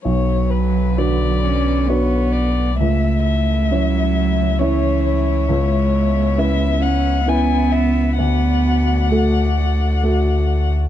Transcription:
<<
  \new Staff \with { instrumentName = "Violin" } { \time 3/4 \key b \dorian \tempo 4 = 66 cis''8 b'8 d''4 cis''8 d''8 | e''8 e''4. cis''8 cis''8~ | cis''4 e''8 fis''8 gis''8 e''8 | fis''2. | }
  \new Staff \with { instrumentName = "Grand piano" } { \time 3/4 \key b \dorian b,,4 <d fis' b'>4 <d' fis' b'>4 | cis,4 <cis' e' cis''>4 <cis' e' cis''>4 | cis,4 <cis' e' b'>4 <cis' e' b'>4 | d,4 <a fis' a'>4 <a fis' a'>4 | }
  \new Staff \with { instrumentName = "String section" } { \time 3/4 \key b \dorian << { <d b'>2. | <e' e''>2.~ | <e' e''>2. | <fis' d''>2. | } \\ { b2. | a2. | b2. | a2. | } >> }
  \new Staff \with { instrumentName = "Cello" } { \time 3/4 \key b \dorian fis4. cis'8 b4 | a4 fis4 e4 | gis4. cis'8 b4 | b4 a4 r4 | }
  \new Staff \with { instrumentName = "Sub bass" } { \clef bass \time 3/4 \key b \dorian b,,2. | cis,2.~ | cis,2. | d,2. | }
>>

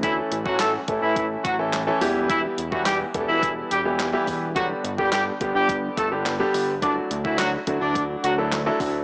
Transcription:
<<
  \new Staff \with { instrumentName = "Horn section" } { \time 4/4 \key d \major \tempo 4 = 106 <e e'>16 r8 <fis fis'>16 <a a'>16 r8 <e e'>8 r16 <fis fis'>16 r4 r16 | <e e'>16 r8 <fis fis'>16 <g g'>16 r8 <e e'>8 r16 <g g'>16 r4 r16 | <fis fis'>16 r8 <g g'>16 <g g'>16 r8 <g g'>8 r16 <a a'>16 r4 r16 | <d' d''>16 r8 <e e'>16 <fis fis'>16 r8 <d' d''>8 r16 <fis fis'>16 r4 r16 | }
  \new Staff \with { instrumentName = "Grand piano" } { \time 4/4 \key d \major <e a cis' e' a'>8 r16 <e a cis' e' fis'>8 r16 <e a cis' e' a'>4 r16 <e a cis' e' a'>8 <e a cis' e' a'>16 <e g b e' g'>8~ | <e g b e' g'>8 r16 <e g b e' g'>8 r16 <e g b e' a'>4 r16 <e g b e' g'>8 <e g b e' g'>8 r16 | <d g b d' g'>8 r16 <d g b d' g'>8 r16 <d g b d' g'>4 r16 <d g b d' g'>8 <d g b d' g'>8 r16 | <fis a d' e' fis'>8 r16 <fis a d' e' fis'>8 r16 <fis a d' e' fis'>4 r16 <fis a d' e' a'>8 <fis a d' e' a'>8 r16 | }
  \new Staff \with { instrumentName = "Analog synth bass" } { \clef bass \time 4/4 \key d \major d,8 a,,4 a,,16 a,,8. a,,4 e,,8~ | e,,8 e,,4 e,,16 e,,8. e,,4 e,,8~ | e,,8 g,,4 g,,16 g,,8. g,,4 g,,8~ | g,,8 d,4 d,16 d,8. d,4 d,8 | }
  \new DrumStaff \with { instrumentName = "Drums" } \drummode { \time 4/4 <hh bd>8 hh16 bd16 <hc hh sn>8 <hh bd>8 <hh bd>8 <hh bd>8 <hc hh sn>8 hho8 | <hh bd>8 hh16 bd16 <hc hh sn>8 <hh bd>8 <hh bd>8 hh8 <hc hh sn>8 <hho bd>8 | <hh bd>8 hh16 bd16 <hc hh sn>8 <hh bd>8 <hh bd>8 <hh bd>8 <hc hh sn>8 hho8 | <hh bd>8 hh16 bd16 <hc hh sn>8 <hh bd>8 <hh bd>8 hh8 <hc hh sn>8 <hho bd>8 | }
>>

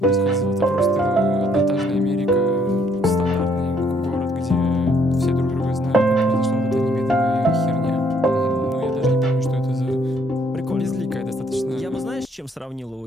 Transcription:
\new Staff \with { instrumentName = "Felt piano" } { \time 4/4 \key a \minor \tempo 4 = 80 << { b'8. c''16 d''16 f''16 e''8 d''4 b'4 | a'2.~ a'8 r8 | c''4. f''8 e''4 c''8. a'16 | b'2.~ b'8 r8 | } \\ { g,8 g8 f'8 g8 d8 g8 f'8 g8 | f,8 c'8 f'8 c'8 f,8 c8 f'8 c'8 | a,8 c'8 g'8 c'8 e8 c'8 g'8 c'8 | c8 c'8 g'8 c'8 g8 c'8 g'8 c'8 | } >> }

